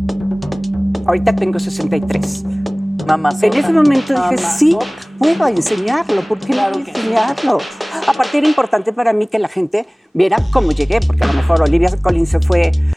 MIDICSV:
0, 0, Header, 1, 4, 480
1, 0, Start_track
1, 0, Tempo, 428571
1, 103, Time_signature, 4, 2, 24, 8
1, 14486, End_track
2, 0, Start_track
2, 0, Title_t, "Analog synth pad"
2, 0, Program_c, 0, 89
2, 0, Note_on_c, 0, 55, 81
2, 11675, Note_off_c, 0, 55, 0
2, 14486, End_track
3, 0, Start_track
3, 0, Title_t, "Sub bass"
3, 0, Program_c, 1, 38
3, 103, Note_on_c, 1, 31, 89
3, 806, Note_off_c, 1, 31, 0
3, 822, Note_on_c, 1, 38, 95
3, 1765, Note_off_c, 1, 38, 0
3, 1784, Note_on_c, 1, 31, 93
3, 2246, Note_off_c, 1, 31, 0
3, 2264, Note_on_c, 1, 38, 99
3, 2966, Note_off_c, 1, 38, 0
3, 2982, Note_on_c, 1, 31, 101
3, 3925, Note_off_c, 1, 31, 0
3, 3943, Note_on_c, 1, 31, 94
3, 4646, Note_off_c, 1, 31, 0
3, 4663, Note_on_c, 1, 38, 93
3, 5324, Note_off_c, 1, 38, 0
3, 5324, Note_on_c, 1, 37, 93
3, 5606, Note_off_c, 1, 37, 0
3, 5622, Note_on_c, 1, 31, 94
3, 6085, Note_off_c, 1, 31, 0
3, 6102, Note_on_c, 1, 38, 97
3, 6805, Note_off_c, 1, 38, 0
3, 6822, Note_on_c, 1, 38, 103
3, 7765, Note_off_c, 1, 38, 0
3, 7782, Note_on_c, 1, 31, 93
3, 8485, Note_off_c, 1, 31, 0
3, 8503, Note_on_c, 1, 38, 98
3, 9446, Note_off_c, 1, 38, 0
3, 9462, Note_on_c, 1, 31, 96
3, 9703, Note_off_c, 1, 31, 0
3, 11623, Note_on_c, 1, 31, 96
3, 12326, Note_off_c, 1, 31, 0
3, 12343, Note_on_c, 1, 38, 101
3, 13285, Note_off_c, 1, 38, 0
3, 13302, Note_on_c, 1, 31, 97
3, 13765, Note_off_c, 1, 31, 0
3, 13782, Note_on_c, 1, 38, 100
3, 14485, Note_off_c, 1, 38, 0
3, 14486, End_track
4, 0, Start_track
4, 0, Title_t, "Drums"
4, 103, Note_on_c, 9, 36, 93
4, 104, Note_on_c, 9, 42, 77
4, 215, Note_off_c, 9, 36, 0
4, 216, Note_off_c, 9, 42, 0
4, 227, Note_on_c, 9, 63, 92
4, 339, Note_off_c, 9, 63, 0
4, 347, Note_on_c, 9, 60, 60
4, 459, Note_off_c, 9, 60, 0
4, 473, Note_on_c, 9, 64, 96
4, 474, Note_on_c, 9, 42, 50
4, 483, Note_on_c, 9, 60, 51
4, 583, Note_on_c, 9, 36, 100
4, 584, Note_off_c, 9, 42, 0
4, 584, Note_on_c, 9, 42, 70
4, 585, Note_off_c, 9, 64, 0
4, 595, Note_off_c, 9, 60, 0
4, 695, Note_off_c, 9, 36, 0
4, 696, Note_off_c, 9, 42, 0
4, 716, Note_on_c, 9, 42, 50
4, 823, Note_on_c, 9, 63, 65
4, 828, Note_off_c, 9, 42, 0
4, 935, Note_off_c, 9, 63, 0
4, 1063, Note_on_c, 9, 36, 97
4, 1064, Note_on_c, 9, 42, 76
4, 1175, Note_off_c, 9, 36, 0
4, 1176, Note_off_c, 9, 42, 0
4, 1428, Note_on_c, 9, 63, 93
4, 1435, Note_on_c, 9, 42, 53
4, 1540, Note_off_c, 9, 63, 0
4, 1543, Note_off_c, 9, 42, 0
4, 1543, Note_on_c, 9, 36, 94
4, 1543, Note_on_c, 9, 42, 77
4, 1655, Note_off_c, 9, 36, 0
4, 1655, Note_off_c, 9, 42, 0
4, 1784, Note_on_c, 9, 42, 47
4, 1896, Note_off_c, 9, 42, 0
4, 2022, Note_on_c, 9, 36, 95
4, 2023, Note_on_c, 9, 42, 76
4, 2134, Note_off_c, 9, 36, 0
4, 2135, Note_off_c, 9, 42, 0
4, 2147, Note_on_c, 9, 63, 86
4, 2259, Note_off_c, 9, 63, 0
4, 2269, Note_on_c, 9, 60, 57
4, 2381, Note_off_c, 9, 60, 0
4, 2394, Note_on_c, 9, 42, 48
4, 2396, Note_on_c, 9, 60, 49
4, 2396, Note_on_c, 9, 64, 83
4, 2502, Note_on_c, 9, 36, 98
4, 2503, Note_off_c, 9, 42, 0
4, 2503, Note_on_c, 9, 42, 70
4, 2508, Note_off_c, 9, 60, 0
4, 2508, Note_off_c, 9, 64, 0
4, 2614, Note_off_c, 9, 36, 0
4, 2615, Note_off_c, 9, 42, 0
4, 2635, Note_on_c, 9, 42, 52
4, 2743, Note_on_c, 9, 63, 65
4, 2747, Note_off_c, 9, 42, 0
4, 2855, Note_off_c, 9, 63, 0
4, 2982, Note_on_c, 9, 36, 98
4, 2983, Note_on_c, 9, 42, 75
4, 3094, Note_off_c, 9, 36, 0
4, 3095, Note_off_c, 9, 42, 0
4, 3353, Note_on_c, 9, 63, 99
4, 3355, Note_on_c, 9, 42, 51
4, 3356, Note_on_c, 9, 64, 82
4, 3462, Note_on_c, 9, 36, 96
4, 3463, Note_off_c, 9, 42, 0
4, 3463, Note_on_c, 9, 42, 74
4, 3465, Note_off_c, 9, 63, 0
4, 3468, Note_off_c, 9, 64, 0
4, 3574, Note_off_c, 9, 36, 0
4, 3575, Note_off_c, 9, 42, 0
4, 3704, Note_on_c, 9, 42, 47
4, 3704, Note_on_c, 9, 60, 61
4, 3816, Note_off_c, 9, 42, 0
4, 3816, Note_off_c, 9, 60, 0
4, 3942, Note_on_c, 9, 36, 97
4, 3943, Note_on_c, 9, 38, 50
4, 3943, Note_on_c, 9, 42, 76
4, 4054, Note_off_c, 9, 36, 0
4, 4055, Note_off_c, 9, 38, 0
4, 4055, Note_off_c, 9, 42, 0
4, 4078, Note_on_c, 9, 63, 100
4, 4188, Note_on_c, 9, 60, 66
4, 4190, Note_off_c, 9, 63, 0
4, 4300, Note_off_c, 9, 60, 0
4, 4315, Note_on_c, 9, 42, 53
4, 4316, Note_on_c, 9, 64, 86
4, 4322, Note_on_c, 9, 60, 55
4, 4422, Note_on_c, 9, 36, 100
4, 4423, Note_off_c, 9, 42, 0
4, 4423, Note_on_c, 9, 38, 49
4, 4423, Note_on_c, 9, 42, 76
4, 4428, Note_off_c, 9, 64, 0
4, 4434, Note_off_c, 9, 60, 0
4, 4534, Note_off_c, 9, 36, 0
4, 4535, Note_off_c, 9, 38, 0
4, 4535, Note_off_c, 9, 42, 0
4, 4554, Note_on_c, 9, 42, 51
4, 4661, Note_on_c, 9, 63, 57
4, 4663, Note_on_c, 9, 46, 89
4, 4666, Note_off_c, 9, 42, 0
4, 4773, Note_off_c, 9, 63, 0
4, 4775, Note_off_c, 9, 46, 0
4, 4902, Note_on_c, 9, 36, 95
4, 4902, Note_on_c, 9, 38, 55
4, 4902, Note_on_c, 9, 42, 78
4, 5014, Note_off_c, 9, 36, 0
4, 5014, Note_off_c, 9, 38, 0
4, 5014, Note_off_c, 9, 42, 0
4, 5273, Note_on_c, 9, 63, 96
4, 5274, Note_on_c, 9, 42, 51
4, 5382, Note_off_c, 9, 42, 0
4, 5382, Note_on_c, 9, 36, 100
4, 5382, Note_on_c, 9, 38, 54
4, 5382, Note_on_c, 9, 42, 73
4, 5385, Note_off_c, 9, 63, 0
4, 5494, Note_off_c, 9, 36, 0
4, 5494, Note_off_c, 9, 38, 0
4, 5494, Note_off_c, 9, 42, 0
4, 5623, Note_on_c, 9, 42, 48
4, 5735, Note_off_c, 9, 42, 0
4, 5862, Note_on_c, 9, 36, 92
4, 5863, Note_on_c, 9, 38, 60
4, 5863, Note_on_c, 9, 42, 76
4, 5974, Note_off_c, 9, 36, 0
4, 5975, Note_off_c, 9, 38, 0
4, 5975, Note_off_c, 9, 42, 0
4, 5994, Note_on_c, 9, 63, 88
4, 6100, Note_on_c, 9, 60, 62
4, 6106, Note_off_c, 9, 63, 0
4, 6212, Note_off_c, 9, 60, 0
4, 6229, Note_on_c, 9, 64, 93
4, 6234, Note_on_c, 9, 42, 53
4, 6240, Note_on_c, 9, 60, 55
4, 6341, Note_off_c, 9, 64, 0
4, 6342, Note_on_c, 9, 36, 99
4, 6343, Note_off_c, 9, 42, 0
4, 6343, Note_on_c, 9, 38, 62
4, 6343, Note_on_c, 9, 42, 74
4, 6352, Note_off_c, 9, 60, 0
4, 6454, Note_off_c, 9, 36, 0
4, 6455, Note_off_c, 9, 38, 0
4, 6455, Note_off_c, 9, 42, 0
4, 6475, Note_on_c, 9, 42, 54
4, 6584, Note_on_c, 9, 46, 90
4, 6587, Note_off_c, 9, 42, 0
4, 6592, Note_on_c, 9, 63, 64
4, 6696, Note_off_c, 9, 46, 0
4, 6704, Note_off_c, 9, 63, 0
4, 6822, Note_on_c, 9, 36, 99
4, 6825, Note_on_c, 9, 38, 64
4, 6825, Note_on_c, 9, 42, 78
4, 6934, Note_off_c, 9, 36, 0
4, 6937, Note_off_c, 9, 38, 0
4, 6937, Note_off_c, 9, 42, 0
4, 7180, Note_on_c, 9, 64, 76
4, 7190, Note_on_c, 9, 63, 85
4, 7195, Note_on_c, 9, 42, 55
4, 7292, Note_off_c, 9, 64, 0
4, 7302, Note_off_c, 9, 63, 0
4, 7302, Note_on_c, 9, 36, 100
4, 7304, Note_off_c, 9, 42, 0
4, 7304, Note_on_c, 9, 38, 70
4, 7304, Note_on_c, 9, 42, 77
4, 7414, Note_off_c, 9, 36, 0
4, 7416, Note_off_c, 9, 38, 0
4, 7416, Note_off_c, 9, 42, 0
4, 7539, Note_on_c, 9, 60, 66
4, 7545, Note_on_c, 9, 42, 49
4, 7651, Note_off_c, 9, 60, 0
4, 7657, Note_off_c, 9, 42, 0
4, 7783, Note_on_c, 9, 36, 96
4, 7785, Note_on_c, 9, 38, 77
4, 7785, Note_on_c, 9, 42, 85
4, 7895, Note_off_c, 9, 36, 0
4, 7897, Note_off_c, 9, 38, 0
4, 7897, Note_off_c, 9, 42, 0
4, 7909, Note_on_c, 9, 63, 86
4, 8021, Note_off_c, 9, 63, 0
4, 8024, Note_on_c, 9, 38, 73
4, 8026, Note_on_c, 9, 60, 63
4, 8136, Note_off_c, 9, 38, 0
4, 8138, Note_off_c, 9, 60, 0
4, 8148, Note_on_c, 9, 60, 61
4, 8155, Note_on_c, 9, 42, 55
4, 8160, Note_on_c, 9, 64, 87
4, 8260, Note_off_c, 9, 60, 0
4, 8262, Note_on_c, 9, 36, 101
4, 8264, Note_off_c, 9, 42, 0
4, 8264, Note_on_c, 9, 38, 76
4, 8264, Note_on_c, 9, 42, 80
4, 8272, Note_off_c, 9, 64, 0
4, 8374, Note_off_c, 9, 36, 0
4, 8376, Note_off_c, 9, 38, 0
4, 8376, Note_off_c, 9, 42, 0
4, 8395, Note_on_c, 9, 42, 55
4, 8501, Note_on_c, 9, 63, 68
4, 8503, Note_on_c, 9, 38, 80
4, 8503, Note_on_c, 9, 46, 92
4, 8507, Note_off_c, 9, 42, 0
4, 8613, Note_off_c, 9, 63, 0
4, 8615, Note_off_c, 9, 38, 0
4, 8615, Note_off_c, 9, 46, 0
4, 8742, Note_on_c, 9, 36, 100
4, 8744, Note_on_c, 9, 38, 83
4, 8744, Note_on_c, 9, 42, 82
4, 8854, Note_off_c, 9, 36, 0
4, 8856, Note_off_c, 9, 38, 0
4, 8856, Note_off_c, 9, 42, 0
4, 8984, Note_on_c, 9, 38, 85
4, 9096, Note_off_c, 9, 38, 0
4, 9115, Note_on_c, 9, 42, 58
4, 9126, Note_on_c, 9, 63, 97
4, 9223, Note_on_c, 9, 36, 99
4, 9224, Note_off_c, 9, 42, 0
4, 9224, Note_on_c, 9, 38, 85
4, 9224, Note_on_c, 9, 42, 80
4, 9238, Note_off_c, 9, 63, 0
4, 9335, Note_off_c, 9, 36, 0
4, 9336, Note_off_c, 9, 38, 0
4, 9336, Note_off_c, 9, 42, 0
4, 9462, Note_on_c, 9, 38, 89
4, 9462, Note_on_c, 9, 42, 51
4, 9574, Note_off_c, 9, 38, 0
4, 9574, Note_off_c, 9, 42, 0
4, 11623, Note_on_c, 9, 36, 122
4, 11623, Note_on_c, 9, 42, 87
4, 11623, Note_on_c, 9, 49, 107
4, 11735, Note_off_c, 9, 36, 0
4, 11735, Note_off_c, 9, 42, 0
4, 11735, Note_off_c, 9, 49, 0
4, 11995, Note_on_c, 9, 42, 56
4, 12103, Note_off_c, 9, 42, 0
4, 12103, Note_on_c, 9, 42, 83
4, 12215, Note_off_c, 9, 42, 0
4, 12234, Note_on_c, 9, 42, 58
4, 12343, Note_on_c, 9, 46, 90
4, 12346, Note_off_c, 9, 42, 0
4, 12455, Note_off_c, 9, 46, 0
4, 12583, Note_on_c, 9, 38, 118
4, 12583, Note_on_c, 9, 39, 91
4, 12583, Note_on_c, 9, 42, 83
4, 12695, Note_off_c, 9, 38, 0
4, 12695, Note_off_c, 9, 39, 0
4, 12695, Note_off_c, 9, 42, 0
4, 12954, Note_on_c, 9, 42, 56
4, 13063, Note_off_c, 9, 42, 0
4, 13063, Note_on_c, 9, 42, 83
4, 13175, Note_off_c, 9, 42, 0
4, 13303, Note_on_c, 9, 42, 53
4, 13415, Note_off_c, 9, 42, 0
4, 13542, Note_on_c, 9, 36, 123
4, 13542, Note_on_c, 9, 42, 86
4, 13654, Note_off_c, 9, 36, 0
4, 13654, Note_off_c, 9, 42, 0
4, 13913, Note_on_c, 9, 42, 55
4, 14023, Note_off_c, 9, 42, 0
4, 14023, Note_on_c, 9, 42, 83
4, 14135, Note_off_c, 9, 42, 0
4, 14154, Note_on_c, 9, 42, 55
4, 14262, Note_on_c, 9, 46, 89
4, 14266, Note_off_c, 9, 42, 0
4, 14374, Note_off_c, 9, 46, 0
4, 14486, End_track
0, 0, End_of_file